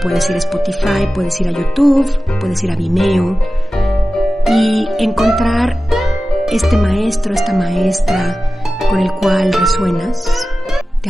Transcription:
Already playing: A#1 C5
0.09 F4 G4 A4 D5
0.16 D5
0.51 F4 A4 D5
0.82 C2 D#4 G4 A#4 C5
0.86 D#5
1.23 D#4 A#4 C5
1.54 D#4 G4 A#4 C5
1.96 D#4 A#4 C5
2.27 G2 D#4 G4 A#4 C5
2.98 D#4 G4 A#4 C5
3.41 D#4 A#4 C5
3.72 G1 F4 G4 A#4 D5
4.13 F4 G4 D5
4.45 F4 G4 A#4 D5 G5
4.86 F4 G4 D5
5.01 F5
5.16 D2 F4 G4 A#4 D5 F5
5.89 F4 G4 A#4 C5 D5
6.31 F4 G4 D5
6.48 D5
6.62 D#2 D#4 G4 A#4 D#5
7.04 D#4 G4
7.34 D#4 G4 A#4 D5 F5
7.76 D#4 G4 D5
8.06 A#1 D#4 G4 A#4 D5 G5
8.65 A5
8.79 D#4 G4 A#4 D5 A5
8.92 A#5
9.21 D#4 G4 D5
9.51 F2 D#4 F4 A#4 C5
9.94 D#4 F4 C5
10.25 D#4 F4 A#4 C5
10.65 D#4 F4 C5 D5

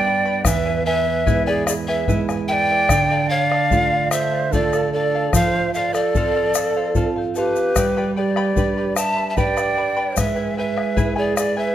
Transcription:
Already playing: G2 G3 B3 D4 D5 G5
0.06 B4 D5 G5 B5
0.25 G4 B4 D5 G5 B5
0.45 E2 E4 B4 E5 G#5, bombo rim, bombo low, shaker
0.66 E4 B4 G#5
0.85 E4 B4 E5 G#5
1.06 E4 B4 G#5
1.26 G#3 B3 E4 G#4 B4 E5 G#5, bombo low, shaker
1.46 E4 G#4 B4 D5 E5 G#5
1.67 E4 G#4 B4 D5 E5 G#5, bombo rim, shaker
1.88 E4 G#4 B4 E5 G#5
2.08 G#3 B3 E4 B4 E5 G#5, bombo low, shaker
2.29 E4 B4 G#5, bombo rim, shaker
2.48 E4 B4 E5 G5 G#5
2.53 D5
2.70 E4 B4 G#5
2.89 D3 A4 D5 F5, bombo rim, bombo low, shaker
3.11 A4 D5 F5
3.29 A4 C#5 D5 F5
3.46 D5
3.51 A4 D5 F5, bombo rim
3.71 A3 D4 F4 A4 D5 F5, bombo low, shaker
3.92 D5 F5
4.11 A4 C5 D5 E5 F5, bombo rim, shaker
4.32 D5 F5
4.52 A3 D4 F4 A4 D5 F5, bombo low, shaker
4.73 A4 D5 F5, bombo rim, shaker
4.93 A4 D5 F5
5.15 A4 D5 F5
5.33 F3 A4 C5 F5, bombo rim, bombo low, shaker
5.55 C5 F5
5.74 A4 C5 E5 F5, shaker
5.78 D5
5.93 A4 D5 F5, bombo rim, shaker
5.98 C5
6.15 C4 F4 A4 C5 F5, bombo low, shaker
6.36 A4 C5 F5
6.55 A4 C5 F5, bombo rim, shaker
6.76 A4 C5 F5
6.95 C4 F4 A4 C5 F5, bombo low, shaker
7.16 C5 F5
7.35 G4 A4 B4 C5 F5, bombo rim, shaker
7.56 C5 F5, bombo rim, shaker
7.76 G3 G4 B4 D5 G5 B5, bombo rim, bombo low, shaker
7.97 G4 B4 D5 G5 B5
8.16 G#4 B4 D5 G5 B5
8.20 G4
8.36 G4 B4 D5 G5 B5, bombo rim
8.56 D4 G4 B4 D5 G5 B5, bombo low, shaker
8.77 B4 D5 B5
8.96 B4 D5 E5 G5 A5 B5, bombo rim, shaker
9.17 B4 D5 B5
9.29 E5 A5
9.37 D4 G4 B4 D5 G5 B5, bombo low, shaker
9.56 G4 B4 D5 G5 B5, bombo rim, shaker
9.77 B4 D5 G5 B5
9.96 G4 B4 D5 G5 B5
10.16 G#3 E4 B4 E5 G#5, bombo rim, bombo low, shaker
10.36 E4 B4 G#5
10.57 E4 B4 C5 E5 G#5
10.76 E4 B4 G#5, bombo rim
10.96 E4 G#4 B4 E5 G#5, bombo low, shaker
11.16 E4 G#4 B4 D5 E5 G#5
11.36 E4 G#4 B4 D5 E5 G#5, bombo rim, shaker
11.57 E4 G#4 B4 E5 G#5

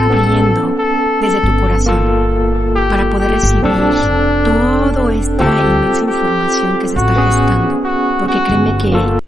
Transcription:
Already playing: A1 C4 F4 A4
0.10 B3 C#4 A4
0.79 A4
1.22 A4
1.43 G1
1.86 A#3 F4 A4
2.75 G4
3.20 G4
3.43 G1
3.62 A#1 C4 D4 A4
4.08 F1
5.39 D2 C4 F4 G4 A4
6.08 G4
6.96 A1 F#4
7.16 B3 C#4 G#4
7.84 F#4
8.28 F#4
8.49 G1
8.92 A#3 F4 A4

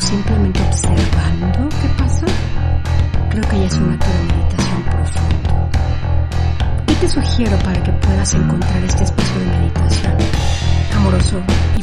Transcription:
Already playing: B1
0.26 E1
0.55 E1, kick, snare
0.84 E1, mid tom
0.98 snare
1.12 E1, kick, china
1.42 E1
1.71 E1, china
1.99 E1, kick
2.27 E1, snare, china
2.56 E1
2.85 E1, china
2.99 kick
3.14 E1, kick
3.43 E1, kick, china
3.71 D#2
4.00 E1, china
4.29 E1, kick
4.58 B1, snare, china
4.86 E1
5.16 E1, china
5.31 kick
5.45 E1, kick
5.73 E1, kick, china
6.03 E1
6.31 E1, china
6.60 E1, kick
6.88 E1, snare, china
7.17 E1
7.45 E1, china
7.60 kick
7.75 E1, kick
8.03 E1, kick, china
8.32 D#2
8.60 E1, china
8.89 E1, kick
9.18 B1, snare, china
9.47 E1
9.76 E1, high tom
9.91 snare
10.04 E1, mid tom
10.19 snare
10.33 E1, kick, crash, china
10.62 E1
10.90 E1, china
11.20 kick
11.48 E1, snare, china

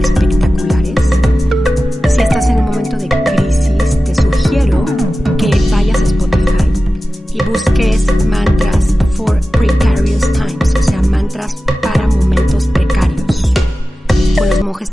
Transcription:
Already playing: D1 E3 G3 D4 F#4
0.04 cross-stick, shaker
0.15 E1 E3 G3 D4 F#4, kick, shaker
0.32 high conga, shaker
0.43 kick, high conga
0.58 E3 G3 D4 F#4, shaker
0.70 kick, shaker
0.85 shaker
0.97 B1 D3 B3 C#4 A4, cross-stick, low conga
1.11 cross-stick, high conga, shaker
1.23 D3 B3 C#4 A4, kick, cross-stick, low conga, shaker
1.39 shaker
1.50 A4, high conga
1.65 D3 B3 C#4 A4 B4, cross-stick, shaker
1.77 low conga, shaker
1.92 shaker
2.04 A1 D3 B3 C#4 A4 D5, kick, cross-stick, high conga, low conga
2.18 E5, cross-stick, shaker
2.30 B1 D3 B3 C#4 A4 F#5, kick, shaker
2.46 high conga, shaker
2.58 high conga
2.72 D3 B3 C#4 A4, shaker
2.85 shaker
2.99 shaker
3.11 D3 B3 C#4 A4 E5, cross-stick, low conga
3.26 D5, cross-stick, high conga, shaker
3.38 B1 D3 B3 C#4 A4, kick, cross-stick, low conga, shaker
3.53 shaker
3.64 high conga, shaker
3.79 D3 B3 C#4 A4, cross-stick, shaker
3.91 low conga, shaker
4.06 shaker
4.18 A1 D3 B3 C#4 A4, kick, cross-stick, high conga, low conga
4.33 cross-stick, shaker
4.44 B1 C#3 D3 B3 A4, kick, high tom, shaker
4.60 high conga, shaker
4.72 mid tom, high conga
4.86 D3 B3 C#4 A4, mid tom, shaker
4.99 mid tom, shaker
5.14 shaker
5.25 D3 B3 C#4 A4, floor tom, low conga
5.40 floor tom, high conga, shaker
5.52 E1 E3 G3 D4 F#4, kick, cross-stick, crash, low conga, shaker
5.68 shaker
5.94 E3 G3 D4 F#4, cross-stick, shaker
6.05 low conga, shaker
6.20 shaker
6.32 D1 E3 G3 D4 F#4, kick, cross-stick, high conga, low conga
6.47 cross-stick, shaker
6.59 E1, kick, shaker
6.75 high conga, shaker
6.86 high conga
7.02 shaker
7.13 shaker
7.28 shaker
7.39 cross-stick, low conga
7.55 cross-stick, high conga, shaker
7.66 E1 E3 G3 D4 F#4, kick, cross-stick, low conga, shaker
7.82 shaker
7.92 open hi-hat
8.08 E3 G3 D4 F#4, cross-stick, shaker
8.19 low conga, shaker
8.34 shaker
8.46 D1 E3 G3 D4 F#4, kick, cross-stick, high conga, low conga
8.61 cross-stick, shaker
8.73 E1, kick, shaker
8.89 high conga, shaker
9.00 kick, high conga
9.16 shaker
9.27 kick, shaker
9.42 shaker
9.54 B1 D3 B3 C#4 A4, cross-stick, low conga
9.69 cross-stick, high conga, shaker
9.80 D3 B3 C#4 A4, kick, cross-stick, low conga, shaker
9.96 shaker
10.06 open hi-hat
10.22 D3 B3 C#4 A4, cross-stick, shaker
10.34 low conga, shaker
10.49 shaker
10.61 A1 D3 B3 C#4 A4, kick, cross-stick, high conga, low conga
10.75 cross-stick, shaker
10.87 B1, kick, shaker
11.03 high conga, shaker
11.15 high conga
11.30 shaker
11.42 shaker
11.56 shaker
11.68 cross-stick, low conga
11.83 cross-stick, high conga, shaker
11.95 B1 D3 B3 C#4 A4, kick, cross-stick, low conga, shaker
12.11 shaker
12.21 high conga, shaker
12.36 D3 B3 C#4 A4, cross-stick, shaker
12.48 low conga, shaker
12.63 shaker
12.75 A1 D3 B3 C#4 A4, kick, cross-stick, high conga, low conga
12.90 cross-stick, shaker
13.01 kick, shaker
13.18 high conga, shaker
13.29 B1, kick, high conga
13.44 B1, shaker
13.56 kick, snare
14.09 E1 E3 G3 D4 F#4, kick, cross-stick, crash, low conga, shaker
14.25 shaker
14.35 D5, open hi-hat, high conga
14.51 E3 G3 D4 F#4, cross-stick, shaker

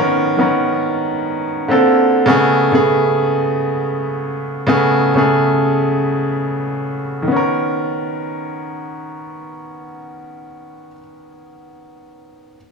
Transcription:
Already playing: D#3 B3 C#4 D4 D#4 A#4
0.37 D#3 B3 C#4 A#4
1.68 D3 A#3 C4 A4
2.26 C#3 A3 B3 G#4
2.72 C#3 A3 B3 G#4
4.67 C#3 A3 B3 G#4
5.14 C#3 A3 B3 G#4
7.22 D#3
7.28 B3
7.32 C#4
7.36 A#4

